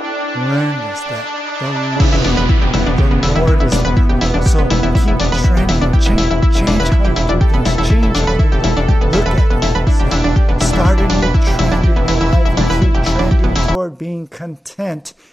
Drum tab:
CC |--------|x-------|--------|--------|
RD |--------|--------|--------|--------|
HH |--------|-o-o-o-o|-o-o-o-o|-o-o-o-o|
CG |--------|---O---O|---OO---|---O---O|
BD |--------|o-o-o-o-|o-o-o-o-|o-o-o-o-|

CC |--------|--------|--------|
RD |--------|-x-x-x-x|-x-x-x-x|
HH |-o-o-o-o|-o-o-o-o|-o-o-o-o|
CG |---OO---|---O---O|---OO---|
BD |o-o-o-o-|o-o-o-o-|o-o-o-o-|